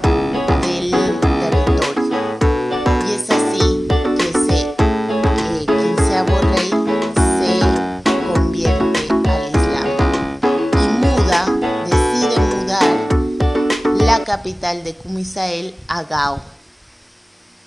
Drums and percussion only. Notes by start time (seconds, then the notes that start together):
0.04 kick, closed hi-hat
0.48 kick
0.63 cross-stick, snare, closed hi-hat
1.22 kick, closed hi-hat
1.52 kick
1.67 kick
1.82 cross-stick, snare, clap, closed hi-hat
2.41 kick, closed hi-hat
2.86 kick
3.01 cross-stick, closed hi-hat
3.31 snare, clap
3.60 kick, closed hi-hat
3.90 kick
4.20 cross-stick, snare, clap, closed hi-hat
4.49 kick
4.79 kick, closed hi-hat
5.24 kick
5.38 snare, closed hi-hat
5.98 kick, closed hi-hat
6.28 kick
6.42 kick
6.57 cross-stick, snare, clap, closed hi-hat
7.02 snare
7.17 kick, closed hi-hat
7.61 kick
7.76 cross-stick, closed hi-hat
8.06 snare, clap
8.35 kick, closed hi-hat
8.65 kick
8.95 cross-stick, snare, clap, closed hi-hat
9.24 kick
9.54 kick, closed hi-hat
9.99 kick
10.13 cross-stick, snare, closed hi-hat
10.73 kick, closed hi-hat
11.03 kick
11.18 kick
11.32 cross-stick, snare, clap, closed hi-hat
11.92 kick, closed hi-hat
12.36 kick
12.51 cross-stick, closed hi-hat
12.81 snare, clap
13.11 kick, closed hi-hat
13.40 kick
13.70 cross-stick, snare, clap, closed hi-hat
14.00 kick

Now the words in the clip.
del territorio. Y es así que ese eh, quinceavo rey se convierte al Islam y muda, decide mudar la capital de Kumisael a Gao.